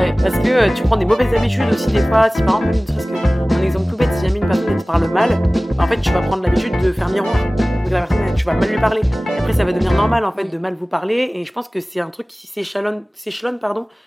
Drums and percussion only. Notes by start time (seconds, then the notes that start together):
0.18 kick, closed hi-hat
0.44 snare, closed hi-hat
0.68 snare, closed hi-hat
0.84 kick, snare
1.72 snare
1.87 snare
1.97 kick, closed hi-hat
2.13 snare
2.22 closed hi-hat
2.38 kick
2.48 snare, closed hi-hat
2.73 kick, snare, closed hi-hat
2.89 snare
2.99 closed hi-hat
3.25 kick, closed hi-hat
3.50 snare, closed hi-hat
3.77 snare, open hi-hat
4.01 kick, closed hi-hat
4.27 kick, closed hi-hat
4.53 snare, closed hi-hat
4.77 open hi-hat
4.94 kick, snare
5.04 closed hi-hat
5.30 closed hi-hat
5.45 kick
5.54 snare, closed hi-hat
5.71 snare
5.80 kick, open hi-hat
5.96 snare
6.05 kick, closed hi-hat
6.21 snare
6.31 closed hi-hat
6.47 kick
6.56 snare, closed hi-hat
6.81 kick, snare, closed hi-hat
6.98 snare
7.07 closed hi-hat
7.33 kick, closed hi-hat
7.58 snare, closed hi-hat
7.85 snare, open hi-hat
8.10 kick, closed hi-hat
8.26 snare
8.36 kick, closed hi-hat
8.61 snare, closed hi-hat
8.86 snare, closed hi-hat
9.03 kick, snare
9.12 closed hi-hat
9.38 closed hi-hat
9.54 kick
9.80 snare
9.89 kick, crash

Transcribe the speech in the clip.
parce que euh, tu prends des mauvaises habitudes aussi des fois. Si par exemple, même ne serait-ce qu'un exemple tout bête, si jamais une personne te parle mal, bah, en fait, tu vas prendre l'habitude de faire miroir. Donc la personne, tu vas mal lui parler. Et après, ça va devenir normal en fait de mal vous parler. Et je pense que c'est un truc qui s'échelonne, pardon,